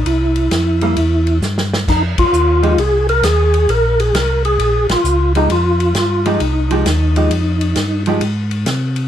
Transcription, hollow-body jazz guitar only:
X:1
M:4/4
L:1/8
Q:"Swing" 1/4=132
K:Cphr
V:1 name="Hollow-body jazz guitar"
z3 [G,B,=E] z4 | z3 [F,A,EG] z4 | z6 z [F,A,EG] | z3 [F,A,EG] z [F,A,EG] z [F,A,EG] |
z3 [F,A,EG] z4 |]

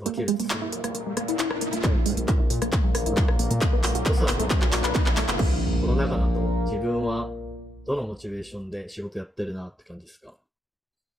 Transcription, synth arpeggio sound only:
X:1
M:4/4
L:1/16
Q:1/4=135
K:none
V:1 name="Synth arpeggio sound"
_B, B, _A, B, E E _B B, B, A, B, E E B B, B, | _B, B, _A, B, E E _B B, B, A, B, E E B B, B, | A, B, ^F F B B, B, A, B, F F B B, B, A, B, | _B,2 z12 z2 |
z16 |]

